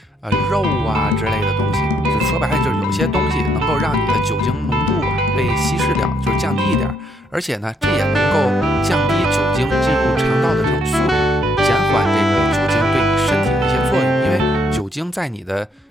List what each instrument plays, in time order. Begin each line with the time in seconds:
0.32 fingered electric bass G1, steel-string acoustic guitar B3 D4 G4, clean electric guitar B4, muted conga, low agogo
0.40 high conga, low conga
0.64 steel-string acoustic guitar B3 D4, clean electric guitar G4, muted steel-string acoustic guitar stroke, high conga, low agogo
0.72 muted conga, low conga
0.79 fingered electric bass D2
0.88 high conga
0.95 clean electric guitar A4, low agogo
1.04 low conga
1.09 fingered electric bass G1, steel-string acoustic guitar B3 G4, muted conga, high conga
1.26 fingered electric bass G1, clean electric guitar G4, low agogo
1.36 high conga
1.42 clean electric guitar B4, low agogo
1.56 steel-string acoustic guitar D4 G4, muted steel-string acoustic guitar stroke, high conga
1.68 low conga
1.73 fingered electric bass D2, clean electric guitar G4, low conga, low agogo
1.83 high conga
1.91 muted conga
1.98 low conga
2.04 steel-string acoustic guitar B3 D4 G4, clean electric guitar B4, high conga, low agogo
2.20 fingered electric bass C2, steel-string acoustic guitar E3 A3 C4 G4, clean electric guitar C5, muted conga, low agogo
2.30 high conga, low conga
2.51 steel-string acoustic guitar E3 A3 C4 G4, clean electric guitar A4, high conga, low agogo
2.61 muted conga, low conga
2.68 fingered electric bass G2
2.77 high conga
2.83 muted clean electric guitar stroke, low agogo
2.92 low conga
2.99 fingered electric bass C2, steel-string acoustic guitar E3 A3 G4, muted steel-string acoustic guitar stroke, muted conga, high conga
3.14 fingered electric bass D2, steel-string acoustic guitar A3 D4 F#4, clean electric guitar A4, low agogo
3.25 high conga, low conga
3.30 clean electric guitar F#4, low agogo
3.40 muted conga
3.45 steel-string acoustic guitar A3 D4 F#4, high conga
3.55 low conga
3.61 fingered electric bass A1, clean electric guitar A4, low conga, low agogo
3.71 high conga
3.80 muted conga
3.87 low conga
3.92 steel-string acoustic guitar A3 D4 F#4, clean electric guitar G4, high conga, low agogo
4.08 fingered electric bass G1, steel-string acoustic guitar B3 G4, clean electric guitar B4, muted steel-string acoustic guitar stroke, muted conga, low agogo
4.18 high conga, low conga
4.39 steel-string acoustic guitar B3 G4, muted steel-string acoustic guitar stroke, high conga, low agogo
4.48 muted conga, low conga
4.55 fingered electric bass D2
4.64 high conga
4.72 clean electric guitar A4, low agogo
4.81 low conga
4.86 fingered electric bass G1, steel-string acoustic guitar B3 D4, muted conga, high conga
4.90 steel-string acoustic guitar G4
5.02 fingered electric bass G1, clean electric guitar G4, low agogo
5.11 high conga, low conga
5.18 clean electric guitar B4, low agogo
5.27 muted conga
5.32 steel-string acoustic guitar B3 D4 G4
5.43 low conga
5.48 fingered electric bass D2, clean electric guitar G4, low conga, low agogo
5.58 high conga
5.65 muted conga
5.72 low conga
5.79 steel-string acoustic guitar B3 D4 G4, clean electric guitar B4, high conga, low agogo
5.95 fingered electric bass C2, steel-string acoustic guitar E3 A3 C4 G4, muted clean electric guitar stroke, muted conga, low agogo
6.04 high conga, low conga
6.26 steel-string acoustic guitar E3 A3 C4 G4, clean electric guitar G4, high conga, low conga, low agogo
6.35 muted conga, low conga
6.43 fingered electric bass G2
6.51 high conga, low conga
6.58 clean electric guitar C5, low agogo
6.64 low conga
6.73 fingered electric bass C2, steel-string acoustic guitar E3 A3 C4 G4, muted conga, high conga
7.83 fingered electric bass G1, steel-string acoustic guitar B3 D4 G4, trombone B3, tenor saxophone D4, clean electric guitar D5
7.99 trombone A3, tenor saxophone C4, clean electric guitar G4
8.15 steel-string acoustic guitar B3 D4 G4, tenor saxophone D4, clean electric guitar A4
8.20 trombone B3
8.31 fingered electric bass G2
8.45 tenor saxophone B3
8.50 trombone G3
8.62 fingered electric bass D2, steel-string acoustic guitar B3 D4 G4, tenor saxophone E4, clean electric guitar G4
8.67 trombone B3
8.77 fingered electric bass G1
8.91 tenor saxophone D4, clean electric guitar B4
8.96 trombone B3
9.08 steel-string acoustic guitar B3 D4 G4, trombone C4, tenor saxophone E4, clean electric guitar G4
9.23 fingered electric bass G1, trombone B3, tenor saxophone D4, clean electric guitar B4
9.54 fingered electric bass B1, steel-string acoustic guitar B3 D4 G4, clean electric guitar G4
9.70 fingered electric bass C2, steel-string acoustic guitar E3 A3 C4 G4, trombone A3, tenor saxophone C4
9.87 clean electric guitar A4
10.01 steel-string acoustic guitar E3 A3 C4 G4
10.16 fingered electric bass C3, trombone E3, tenor saxophone A3, clean electric guitar G4
10.48 fingered electric bass A1, steel-string acoustic guitar E3 C4 G4
10.64 fingered electric bass D2, steel-string acoustic guitar A3 D4 F#4, clean electric guitar A4
10.81 clean electric guitar F#4
10.93 steel-string acoustic guitar A3 D4, tenor saxophone E4
10.97 trombone C4, steel-string acoustic guitar F#4
11.09 fingered electric bass D2, trombone D4, tenor saxophone F#4, clean electric guitar A4
11.41 fingered electric bass G#1, steel-string acoustic guitar A3 D4 F#4, clean electric guitar B4
11.58 fingered electric bass G1, steel-string acoustic guitar B3 D4 G4, trombone D4, tenor saxophone G4, clean electric guitar D5
11.75 clean electric guitar G4
11.88 steel-string acoustic guitar B3 D4 G4, clean electric guitar A4
12.04 fingered electric bass G2, trombone B3, tenor saxophone E4
12.35 fingered electric bass D2, steel-string acoustic guitar B3 D4 G4, clean electric guitar G4
12.53 fingered electric bass G1, trombone B3, tenor saxophone D4
12.68 trombone B3, tenor saxophone D4, clean electric guitar B4
12.82 steel-string acoustic guitar B3 D4, trombone B3, tenor saxophone E4, clean electric guitar G4
12.99 fingered electric bass G1, clean electric guitar B4
13.28 fingered electric bass G2, trombone B3, steel-string acoustic guitar B3 D4, tenor saxophone D4, clean electric guitar G4
13.33 steel-string acoustic guitar G4
13.44 fingered electric bass C2, steel-string acoustic guitar E3 A3 C4 G4, trombone G3, tenor saxophone B3
13.62 clean electric guitar A4
13.75 steel-string acoustic guitar E3 A3 C4
13.79 steel-string acoustic guitar G4
13.91 fingered electric bass C3, trombone A3, tenor saxophone C4, clean electric guitar G4
14.22 fingered electric bass G2, steel-string acoustic guitar E3 G4, muted steel-string acoustic guitar stroke
14.39 fingered electric bass D2, trombone F#3, steel-string acoustic guitar A3 D4 F#4, tenor saxophone A3, clean electric guitar A4
14.55 clean electric guitar F#4
14.70 steel-string acoustic guitar A3 D4 F#4